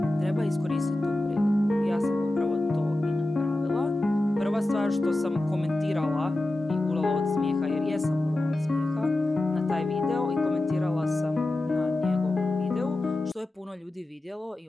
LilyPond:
\new Staff \with { instrumentName = "Clean electric guitar" } { \time 4/4 \key bes \phrygian \tempo 4 = 90 ees8 f'8 des'8 f'8 aes8 bes'8 des'8 f'8 | ees8 f'8 des'8 f'8 aes8 bes'8 des'8 f'8 | ees8 ees'8 des'8 ees'8 ges8 aes'8 des'8 ees'8 | ees8 des'16 ees'16 des'8 ees'8 ges8 aes'8 des'8 ees'8 |
ees8 ees'8 ces'8 ees'8 ges8 aes'8 ces'8 ees'8 | }